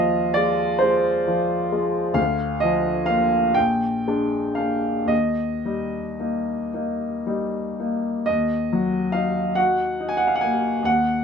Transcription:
Already playing: D#2 F3 F4 D#5 F5
0.34 G#3 F4 D5
0.79 G#3 F4 C5
1.27 F3 F4
1.72 G#3 F4
2.14 D2 F5
2.60 F3 F4 D#5
3.06 A#3 F4 F5
3.54 A#1 G5
4.08 G#3 D4
4.55 A#3 D4 F5
5.05 D#2 D#5
5.65 G3 D#4
6.20 A#3 D#4
6.74 A#3 D#4
7.26 G3 D#4
7.80 A#3 D#4
8.26 D#2 D#5
8.73 F#3
9.12 D#4 F5
9.55 F#4 F#5
10.00 D#4
10.09 G#5
10.17 F#5
10.27 F5
10.35 F#5
10.41 A#3 G#5
10.83 D#2 F#5

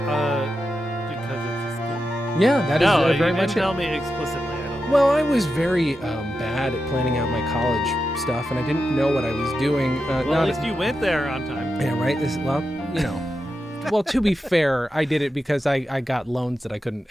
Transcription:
Already playing: A2 F4 C5 A5
0.14 A#5
0.29 A5
0.44 G5
0.57 F4 C5 F5
1.18 A#2 F4 D5 G5
1.79 F4 D5 F5
1.95 A5
2.11 A#5
2.27 A5
2.42 G5
3.01 C5
3.33 F5
3.49 G5
3.62 D2 F4 A#4 F5
4.52 A5
4.80 F4 A#4 A#5
6.02 D#2 D#4 C5 G5
6.32 F4
6.63 G4
6.94 A5
7.24 G4 A#5
7.84 F4 A#4
8.15 A4 D6
8.46 D#2 D#4 C6
8.77 D#6
9.08 G4 C5
9.39 D6
9.54 A#5
9.69 D2 F4 A#4 C6
10.00 G4
10.31 F4 A4 F5
10.79 A5
10.93 D#2 D#4 G4 G5
11.55 G2 A#4 F5
11.86 A#5
12.17 F2 A#4 G5
12.79 F2 D4 C5 F5
13.11 C4
13.42 A#2 D4 A#4 D5

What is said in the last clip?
Uh, because it's a school. Yeah, that is no, uh, you very didn't much it. tell me explicitly. I don't. Think. Well, I was very um, bad at planning out my college stuff, and I didn't know what I was doing. Uh, well, not at least you went there on time. Yeah, right. This, well, you know. well, to be fair, I did it because I, I got loans that I couldn't